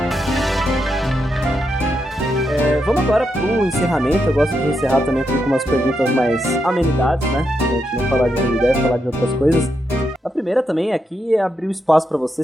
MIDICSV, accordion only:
0, 0, Header, 1, 2, 480
1, 0, Start_track
1, 0, Key_signature, -3, "minor"
1, 0, Tempo, 385109
1, 1291, Time_signature, 3, 2, 24, 8
1, 12661, End_track
2, 0, Start_track
2, 0, Title_t, "Accordion"
2, 0, Program_c, 0, 21
2, 0, Note_on_c, 0, 77, 75
2, 147, Note_off_c, 0, 77, 0
2, 156, Note_on_c, 0, 80, 86
2, 330, Note_off_c, 0, 80, 0
2, 341, Note_on_c, 0, 82, 80
2, 622, Note_off_c, 0, 82, 0
2, 642, Note_on_c, 0, 83, 88
2, 814, Note_off_c, 0, 83, 0
2, 825, Note_on_c, 0, 84, 91
2, 1105, Note_off_c, 0, 84, 0
2, 1125, Note_on_c, 0, 80, 87
2, 1231, Note_off_c, 0, 80, 0
2, 1626, Note_on_c, 0, 75, 84
2, 1787, Note_off_c, 0, 75, 0
2, 1799, Note_on_c, 0, 77, 83
2, 2072, Note_off_c, 0, 77, 0
2, 2084, Note_on_c, 0, 79, 91
2, 2255, Note_off_c, 0, 79, 0
2, 2261, Note_on_c, 0, 80, 90
2, 2543, Note_off_c, 0, 80, 0
2, 2545, Note_on_c, 0, 81, 95
2, 2726, Note_off_c, 0, 81, 0
2, 2742, Note_on_c, 0, 82, 99
2, 2893, Note_off_c, 0, 82, 0
2, 2920, Note_on_c, 0, 79, 82
2, 3062, Note_on_c, 0, 75, 79
2, 3063, Note_off_c, 0, 79, 0
2, 3213, Note_off_c, 0, 75, 0
2, 3227, Note_on_c, 0, 72, 83
2, 3504, Note_on_c, 0, 74, 83
2, 3507, Note_off_c, 0, 72, 0
2, 3686, Note_off_c, 0, 74, 0
2, 3697, Note_on_c, 0, 75, 75
2, 3982, Note_off_c, 0, 75, 0
2, 3992, Note_on_c, 0, 78, 95
2, 4171, Note_off_c, 0, 78, 0
2, 4185, Note_on_c, 0, 79, 83
2, 4466, Note_off_c, 0, 79, 0
2, 4472, Note_on_c, 0, 80, 99
2, 4651, Note_off_c, 0, 80, 0
2, 4666, Note_on_c, 0, 77, 79
2, 4947, Note_off_c, 0, 77, 0
2, 4958, Note_on_c, 0, 74, 83
2, 5134, Note_off_c, 0, 74, 0
2, 5148, Note_on_c, 0, 75, 76
2, 5428, Note_off_c, 0, 75, 0
2, 5455, Note_on_c, 0, 79, 100
2, 5622, Note_off_c, 0, 79, 0
2, 5641, Note_on_c, 0, 77, 75
2, 5915, Note_off_c, 0, 77, 0
2, 5935, Note_on_c, 0, 75, 86
2, 6103, Note_off_c, 0, 75, 0
2, 6115, Note_on_c, 0, 74, 78
2, 6392, Note_off_c, 0, 74, 0
2, 6401, Note_on_c, 0, 72, 83
2, 6575, Note_off_c, 0, 72, 0
2, 6575, Note_on_c, 0, 71, 76
2, 6861, Note_off_c, 0, 71, 0
2, 6871, Note_on_c, 0, 72, 87
2, 7051, Note_off_c, 0, 72, 0
2, 7079, Note_on_c, 0, 74, 84
2, 7354, Note_off_c, 0, 74, 0
2, 7361, Note_on_c, 0, 77, 88
2, 7535, Note_off_c, 0, 77, 0
2, 7539, Note_on_c, 0, 79, 102
2, 7823, Note_off_c, 0, 79, 0
2, 7836, Note_on_c, 0, 76, 96
2, 8013, Note_off_c, 0, 76, 0
2, 8016, Note_on_c, 0, 77, 96
2, 8302, Note_off_c, 0, 77, 0
2, 8330, Note_on_c, 0, 71, 100
2, 8435, Note_off_c, 0, 71, 0
2, 8994, Note_on_c, 0, 84, 87
2, 9270, Note_off_c, 0, 84, 0
2, 9289, Note_on_c, 0, 81, 96
2, 9459, Note_off_c, 0, 81, 0
2, 9466, Note_on_c, 0, 82, 99
2, 9746, Note_off_c, 0, 82, 0
2, 9763, Note_on_c, 0, 80, 95
2, 9936, Note_off_c, 0, 80, 0
2, 9960, Note_on_c, 0, 79, 90
2, 10233, Note_off_c, 0, 79, 0
2, 10257, Note_on_c, 0, 70, 67
2, 10423, Note_off_c, 0, 70, 0
2, 10426, Note_on_c, 0, 74, 79
2, 10706, Note_off_c, 0, 74, 0
2, 10718, Note_on_c, 0, 79, 111
2, 10892, Note_off_c, 0, 79, 0
2, 10901, Note_on_c, 0, 77, 89
2, 11075, Note_off_c, 0, 77, 0
2, 12340, Note_on_c, 0, 75, 64
2, 12621, Note_off_c, 0, 75, 0
2, 12661, End_track
0, 0, End_of_file